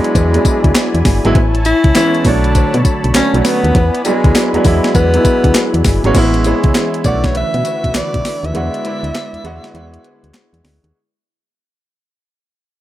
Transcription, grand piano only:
0.00 0.35 F#3 loud
0.00 0.35 G#3 medium
0.00 0.36 B3 medium
0.00 0.36 D4 loud
0.35 0.98 F#3 medium
0.35 0.98 G#3 medium
0.35 0.98 B3 medium
0.35 0.99 D4 medium
1.25 1.35 F#3 loud
1.25 1.35 G#3 medium
1.25 1.36 B3 medium
1.25 1.36 E4 loud
1.96 2.25 E3 medium
1.96 2.25 G#3 medium
1.96 2.26 B3 medium
1.96 2.26 C#4 medium
2.26 3.01 F#3 medium
2.26 3.01 A3 medium
2.26 3.01 D4 medium
2.26 3.01 C#5 medium
3.16 3.29 F#3 medium
3.16 3.29 A3 medium
3.16 3.30 C#4 medium
3.16 3.30 D4 medium
3.35 3.75 F#3 medium
3.35 3.76 A3 medium
3.35 3.76 C#4 medium
3.35 3.76 D4 medium
4.06 4.38 F#3 medium
4.06 4.39 G#3 medium
4.06 4.39 B3 medium
4.06 4.39 D4 medium
4.55 4.62 F#3 medium
4.55 4.62 G#3 medium
4.55 4.63 B3 medium
4.55 4.63 D4 loud
4.66 4.98 F#3 medium
4.66 4.98 G#3 medium
4.66 4.99 B3 medium
4.66 4.99 E4 medium
5.15 5.78 F#3 medium
5.15 5.78 G#3 medium
5.15 5.78 B3 medium
5.15 5.78 E4 medium
6.05 6.15 F#3 medium
6.05 6.15 G#3 medium
6.05 6.15 B3 medium
6.05 6.15 C#4 loud
6.16 6.39 G#3 loud
6.16 6.40 B3 medium
6.16 6.40 C#4 medium
6.16 6.40 E4 loud
6.46 6.92 G#3 medium
6.46 6.92 B3 medium
6.46 6.93 C#4 medium
6.46 6.93 E4 loud
7.06 8.03 A3 medium
7.06 8.04 C#4 medium
7.06 8.04 D4 medium
7.06 8.04 F#4 medium
8.55 8.79 G#3 medium
8.55 8.79 B3 medium
8.55 8.79 D4 medium
8.55 8.80 F#4 medium
8.85 9.32 G#3 medium
8.85 9.32 B3 medium
8.85 9.32 D4 medium
8.85 9.33 E4 medium
9.45 9.69 G#3 loud
9.45 9.69 B3 medium
9.45 9.69 D4 medium
9.45 9.70 F#4 loud
9.74 10.62 G#3 medium
9.74 10.62 B3 medium
9.74 10.62 D4 medium
9.74 10.63 F#4 loud

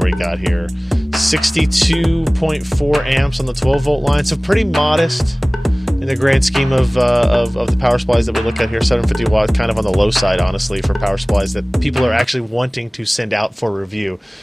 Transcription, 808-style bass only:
0.01 0.45 B1 loud
0.46 0.90 B1 loud
0.91 1.56 D2 loud
1.59 1.81 B1 loud
1.82 2.03 A#1 loud
2.04 2.26 E1 loud
2.27 2.70 B1 loud
2.72 3.15 E1 loud
3.17 3.60 E1 loud
3.62 4.05 E1 loud
4.07 4.51 B1 loud
4.52 4.99 E2 loud
4.97 5.19 B2 loud
5.20 5.42 E1 loud
5.43 5.64 E1 loud
5.65 5.87 B1 loud
5.88 6.31 F#2 loud
6.33 6.76 B1 loud
6.78 7.13 B1 loud
7.12 7.22 A#1 loud
7.23 7.66 B1 loud
7.68 8.11 B1 loud
8.13 8.78 D2 loud
8.81 9.03 B1 loud
9.04 9.25 A#1 loud
9.26 9.48 E1 loud
9.49 9.92 B1 loud
9.94 10.37 E1 loud
10.39 10.82 E1 loud
10.84 11.27 E1 loud
11.29 11.72 B1 loud
11.74 12.21 E2 loud
12.19 12.24 B2 loud

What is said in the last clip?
we got here? 62.4 amps on the 12 volt line, so pretty modest in the grand scheme of, uh, of of the power supplies that we look at here. 750 watt, kind of on the low side, honestly, for power supplies that people are actually wanting to send out for review.